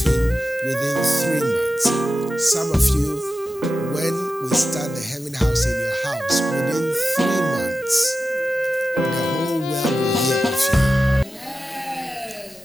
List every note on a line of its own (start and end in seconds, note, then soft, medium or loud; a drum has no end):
0.06 0.33 A#1 medium
0.06 0.32 A#4 loud
0.06 kick medium
0.06 closed hi-hat medium
0.31 0.76 C5 medium
0.74 1.21 C#5 medium
0.95 1.40 C#3 medium
0.95 1.40 F3 medium
0.95 1.40 A#3 medium
0.95 closed hi-hat soft
1.20 1.40 C5 medium
1.41 1.86 A#4 loud
1.84 2.29 C#3 medium
1.84 2.29 F3 medium
1.84 2.29 A#3 medium
1.84 2.08 G4 medium
1.84 snare medium
1.84 closed hi-hat soft
2.06 2.29 G#4 medium
2.30 2.50 A#4 medium
2.51 2.74 G#4 medium
2.72 3.01 C2 medium
2.72 2.81 G4 medium
2.72 kick medium
2.72 closed hi-hat soft
2.80 2.90 G#4 medium
2.89 2.99 G4 medium
2.98 3.08 G#4 medium
3.07 3.15 G4 medium
3.14 3.24 G#4 medium
3.22 3.32 G4 medium
3.31 3.39 G#4 medium
3.37 3.47 G4 medium
3.46 3.55 G#4 medium
3.54 3.64 G4 medium
3.62 4.07 E3 medium
3.62 4.07 G3 medium
3.62 4.07 C4 medium
3.62 3.72 G#4 medium
3.62 closed hi-hat soft
3.70 3.79 G4 medium
3.77 3.86 G#4 medium
3.84 3.95 G4 medium
3.93 4.04 G#4 medium
4.03 4.53 G4 medium
4.51 4.96 E3 medium
4.51 4.96 G3 medium
4.51 4.96 C4 medium
4.51 snare medium
4.51 closed hi-hat soft
5.41 5.68 A#1 loud
5.41 5.63 A#4 medium
5.41 kick medium
5.41 closed hi-hat soft
5.62 6.07 C5 loud
6.06 6.15 C#5 medium
6.13 6.22 E5 medium
6.20 6.51 C#5 loud
6.30 6.74 F3 medium
6.30 6.74 A#3 medium
6.30 6.74 C#4 medium
6.30 closed hi-hat soft
6.51 6.74 C5 medium
6.72 6.96 A#4 medium
6.94 7.17 C5 loud
7.15 7.63 F3 medium
7.15 7.63 A#3 medium
7.15 7.63 C#4 medium
7.15 7.60 C#5 loud
7.15 snare medium
7.15 closed hi-hat soft
7.58 7.84 C5 medium
7.82 8.05 A#4 medium
8.04 9.83 C5 loud
8.96 9.41 E3 medium
8.96 9.41 G3 medium
8.96 9.41 C4 medium
8.96 9.59 E4 medium
9.62 9.87 F4 medium
9.84 10.29 E3 medium
9.84 10.29 G3 medium
9.84 10.29 C4 medium
9.84 10.74 G4 loud
9.84 snare soft
10.14 snare medium
10.30 10.50 C5 medium
10.43 snare medium
10.52 11.19 C#5 loud
10.73 11.23 C2 loud
10.73 kick loud
10.73 crash medium
11.17 11.23 C5 loud